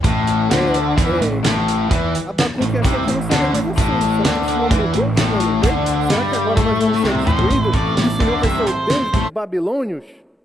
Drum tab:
HH |x-x-x-x-x-x-x-x-|x-x-x-x-x-x-x-x-|x-x-x-x-x-x-x-x-|x-x-x-x-x-x-----|
SD |----o-------o---|----o-------o---|----o-------o---|----o------oo---|
T1 |----------------|----------------|----------------|-------------o--|
T2 |----------------|----------------|----------------|--------------o-|
FT |----------------|----------------|----------------|---------------o|
BD |o-------o-------|o-------o-------|o-------o-------|o-------o-------|

HH |x-x-x-x-x-x-x-x-|
SD |----o-------o---|
T1 |----------------|
T2 |----------------|
FT |----------------|
BD |o-o---o-o-----o-|